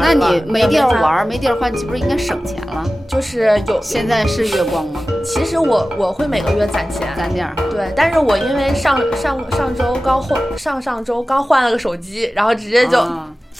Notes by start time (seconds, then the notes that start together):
0.00 C5
0.06 A#4, bombo rim, djembe slap, djembe tone
0.07 djembe tone
0.22 cowbell, high conga, djembe tone
0.49 bombo rim, djembe tone, high conga
0.62 A#4, cowbell, djembe slap, djembe bass, low conga, shekere
0.78 bombo rim
0.89 C5, bombo rim, bombo low, djembe slap, djembe tone, high conga, shekere
1.06 high conga
1.18 cowbell, shekere
1.33 high conga, djembe tone, djembe bass, low conga, shekere
1.46 A#4, bombo rim, cowbell, djembe tone
1.61 djembe tone
1.73 G#4, high conga, djembe tone, shekere
1.89 bombo rim, djembe tone
2.01 F4, bombo low, cowbell, djembe slap, low conga, djembe bass, shekere
2.17 high conga, djembe tone
2.29 bombo rim, djembe slap, djembe tone
2.44 cowbell, high conga, djembe tone
2.57 djembe tone, shekere
2.72 bombo rim, djembe tone, shekere
2.84 cowbell, high conga, low conga, djembe bass, shekere
3.12 bombo rim, bombo low, djembe slap, djembe tone, high conga
3.27 bombo rim, high conga
3.41 cowbell
3.55 djembe slap, djembe tone, djembe bass, low conga
3.68 bombo rim, cowbell, djembe tone, shekere
3.84 high conga
3.96 G#4, djembe slap, high conga, shekere
4.11 bombo rim, djembe tone
4.24 G#4, bombo low, cowbell, djembe slap, djembe tone, djembe bass, low conga, shekere
4.52 C5, bombo rim, djembe slap, djembe tone
4.67 cowbell, djembe slap, high conga
4.95 bombo rim, djembe tone
5.07 A#4, cowbell, low conga, djembe bass, shekere
5.23 bombo rim
5.29 A#4
5.35 G#4, bombo rim, bombo low, djembe slap, high conga, djembe tone, shekere
5.50 high conga
5.63 A#4, cowbell, shekere
5.78 low conga, djembe bass, shekere
5.91 bombo rim, cowbell, djembe tone
6.19 djembe slap, high conga, shekere
6.34 djembe tone
6.40 djembe slap
6.46 G#4, bombo low, cowbell, djembe slap, low conga, djembe bass, shekere
6.62 djembe tone
6.68 djembe slap
6.74 bombo rim, djembe slap, djembe tone
6.90 cowbell, high conga, djembe tone
6.96 djembe slap
7.02 djembe slap
7.17 bombo rim, djembe tone, high conga
7.24 djembe slap
7.30 cowbell, djembe bass, low conga, shekere
7.45 bombo rim
7.57 A#4, bombo rim, bombo low, djembe slap, djembe tone, shekere
7.73 high conga
7.85 cowbell, djembe tone, shekere
8.01 djembe slap, high conga, low conga, djembe bass, shekere
8.13 bombo rim, cowbell, djembe slap, djembe tone
8.29 djembe slap
8.35 D#5
8.41 C5, high conga, shekere
8.55 bombo rim, djembe tone
8.68 bombo low, cowbell, djembe slap, djembe bass, low conga, shekere
8.84 djembe slap
8.91 C5
8.96 A#4, bombo rim, djembe slap, djembe tone
9.12 cowbell, djembe slap, high conga
9.25 djembe tone
9.38 bombo rim, djembe tone, high conga
9.51 A#4, cowbell, djembe slap, djembe bass, low conga, shekere
9.67 bombo rim, djembe tone
9.79 C5, bombo rim, bombo low, djembe slap, djembe tone, high conga, shekere
9.95 djembe slap, high conga
10.07 cowbell, djembe tone, shekere
10.22 high conga, djembe bass, low conga, shekere
10.29 C5
10.35 A#4, bombo rim, cowbell, djembe slap, djembe tone
10.51 djembe tone